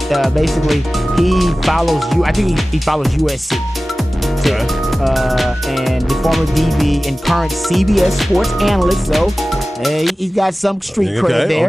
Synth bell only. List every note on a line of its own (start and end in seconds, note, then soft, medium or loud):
0.94 1.03 D#6 medium
1.08 1.14 D#6 medium
1.31 1.48 C#6 medium
1.88 2.25 G#5 medium
3.52 3.70 A#5 medium
4.69 4.78 D#6 medium
4.83 4.89 D#6 medium
5.16 5.25 F#6 medium
5.30 5.36 F#6 medium
5.39 5.48 F#6 medium
5.53 5.59 F#6 medium
6.10 6.19 C#6 medium
6.24 6.30 C#6 medium
7.27 7.45 A#5 medium
8.44 8.53 D#6 medium
8.58 8.64 D#6 medium
8.81 8.98 C#6 medium
9.38 9.75 G#5 medium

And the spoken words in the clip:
Uh, basically, he follows you. I think he, he follows USC too. Okay. Uh, and the former DB and current CBS Sports analyst. So Hey, he's got some street Okay, credit there.